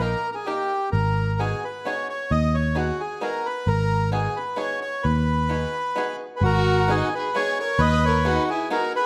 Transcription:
Already playing: A#1
0.00 A#3 D#4 G4 A#4
0.32 G#4 A#4
0.46 A#3 D#4 G4 A#4
0.92 G#1 A#4
1.39 B3 D#4 F#4 G#4
1.64 B4
1.85 B3 D#4 F#4 G#4 C#5
2.09 C#5
2.31 D#2 D#5
2.55 C#5
2.75 B3 D#4 F#4 G#4
3.00 G#4
3.21 B3 D#4 F#4 G#4 A#4
3.46 B4
3.67 G#1 A#4
4.12 B3 D#4 F#4 G#4
4.36 B4
4.56 B3 D#4 F#4 G#4 C#5
4.81 C#5
5.03 D#2 B4
5.49 B3 D#4 F#4 G#4
5.95 B3 D#4 F#4 G#4
6.36 G#4 B4
6.41 G#1 F#4
6.45 F#4 A#4
6.88 B3 D#4 F#4 G#4
7.14 G#4 B4
7.35 B3 D#4 F#4 G#4 C#5
7.60 A#4 C#5
7.79 D#2 B4 D#5
7.84 B4
8.05 A#4 C#5
8.25 B3 D#4 F#4 G#4
8.50 E4 G#4
8.70 B3 D#4 F#4 G#4 A#4
8.96 G#4 B4

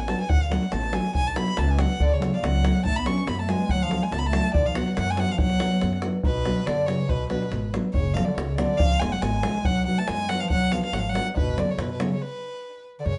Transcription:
Already playing: A1
0.00 G#5
0.07 F#3 B3 D4 F#4 A5, davul high
0.20 G#5, davul high
0.29 D2 F#5, davul low
0.42 F5
0.50 F#3 A3 D4 F#4 F#5, davul high
0.63 davul high
0.72 A1 A5, davul high
0.83 davul high
0.92 F#3 A3 D4 F#4 G#5, davul high
1.05 davul high
1.15 B1 G#5, davul low
1.27 A5
1.35 F#3 B3 D4 F#4 B5, davul high
1.48 davul high
1.57 C#2 A5, davul high
1.68 G#5, davul high
1.77 F#3 B3 D4 F#4 F#5, davul high
1.91 davul high
2.00 D2 D3 D5, davul low
2.12 C#3 C#5, davul high
2.19 F#3 A3 D4 F#4, davul high
2.34 F3 D5 F5, davul high
2.39 F3 F5
2.43 C#2 F#3 F#5, davul high
2.56 davul high
2.62 F#3 A3 D4 F#4, davul high
2.76 davul high
2.85 B1 A3 A5, davul low
2.96 B3 B5
3.05 F#3 B3 C#4 D4 F#4 C#6, davul high
3.18 davul high
3.27 F#2 B3 B5, davul high
3.35 B3 B5, davul high
3.39 A3 A5
3.48 F#3 G#3 B3 D4 F#4 G#5, davul high
3.60 davul high
3.69 D2 F#3 F#5, davul low
3.82 F3 F5
3.89 F#3 A3 D4 F#4, davul high
4.02 G#3 G#5, davul high
4.12 C#2 A3 A5, davul high
4.17 B3 B5
4.24 A3 A5, davul high
4.32 F#3 A3 D4 F#4, davul high
4.45 davul high
4.54 B1 D3 D5, davul low
4.66 F3 F5
4.75 F#3 B3 D4 F#4 F#5, davul high
4.88 davul high
4.97 F#2 F#3 F#5, davul high
5.08 G#3 G#5, davul high
5.17 F#3 B3 D4 F#4 F#5, davul high
5.29 F3 F5, davul high
5.38 B1 F#3 F#5, davul low
5.50 davul high
5.60 F#3 B3 D4 F#4, davul high
5.72 davul high
5.81 F#2, davul high
5.93 davul high
6.02 F#3 B3 D4 F#4, davul high
6.23 B1 B2 B4, davul low
6.45 F#3 B3 D4 F#4, davul high
6.58 davul high
6.66 F#2 D3 D5, davul high
6.86 C#3 F#3 B3 D4 F#4 C#5, davul high
7.08 B1 B2 B4, davul low
7.30 B2 F#3 B3 D4 F#4 B4, davul high
7.42 davul high
7.51 G#1, davul high
7.73 F#3 B3 D4 F#4, davul high
7.93 F#1 C#3 C#5, davul low
8.14 F3 F#3 A3 C#4 F#4 F5, davul high
8.25 D3 D5, davul high
8.34 C#2 C#3 C#5, davul high
8.46 C#3 C#5
8.55 D3 F#3 A3 C#4 D5, davul high
8.60 F#4
8.77 C#2 F3 F5, davul low
8.92 davul high
8.99 F1 F3 G#3 C#4 F4 G#5, davul high
9.12 F#3 F#5, davul high
9.21 G#1 G#3 G#5, davul high
9.35 davul high
9.43 B1 F3 G#3 C#4 F4, davul high
9.55 davul high
9.64 B1 F#3 F#5, davul low
9.86 F#3 B3 D4 F#4 F#5
9.98 A3 A5, davul high
10.07 F#2 G#3 G#5, davul high
10.29 F#3 B3 D4 F#4 F#5, davul high
10.40 F3 F5
10.50 B1 F#3 F#5, davul low
10.72 F3 F#3 B3 D4 F#4 F5, davul high
10.83 F3 F5, davul high
10.93 G#1 F#3 F#5, davul high
10.99 F3 F5
11.08 F#3 F#5
11.15 F#3 B3 D4 F#4, davul high
11.36 F#1 B2 B4, davul low
11.56 D3 F#3 A3 C#4 F#4 D5, davul high
11.69 C#3 C#5, davul high
11.77 F#2 B2 B4, davul high
11.92 B2 B4
11.99 C#3 F#3 A3 C#4 F#4 C#5, davul high
12.13 C#3 C#5
12.22 B4
12.99 D3 D5
13.05 F#2 C#3 C#5

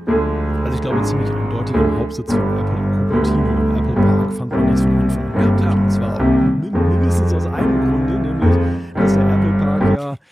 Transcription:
0.07 D2 D3 F3 G#3 D4 G#4
0.89 G#1 G#2 F3 G#3 D4
0.93 G#4
1.74 D2 D3 F3 G#3 D4 G#4
2.28 G1 G2 D3 G3 B3
2.32 G4
3.10 D2 D3 G3 B3
3.15 G4
3.96 G1 G2 D3 G3 B3 G4
4.51 C2 C3 D#3 A#3 C4 G4
5.34 G1 G2 D#3 A#3 C4 G4
6.19 C2 C3 D#3 A#3 C4 G4
6.73 F2 D#3 F3 G#3 C4 F4
7.57 C2 C3 D#3 G#3 C4 F4
8.42 F2 D#3 F3 G#3 C4 F4
8.95 G1 G2 D#3 G3 C4 G4
9.80 G1 G2 D#3 G3 C4 G4

